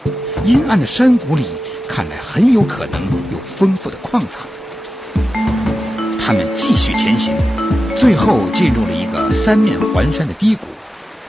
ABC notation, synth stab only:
X:1
M:4/4
L:1/16
Q:"Swing 16ths" 1/4=94
K:Dm
V:1 name="Synth stab"
[D,G,CFA]3 [D,G,CFA]12- [D,G,CFA] | [D,G,CFA]3 [D,G,CFA]12- [D,G,CFA] | [G,A,^CEA]3 [G,A,CEA]12- [G,A,CEA] | [G,A,^CEA]3 [G,A,CEA]6- [G,A,CEA] [G,A,CEG]3 [G,A,CEA]3 |]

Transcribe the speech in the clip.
阴暗的山谷里，看来很有可能有丰富的矿藏。他们继续前行，最后进入了一个三面环山的低谷。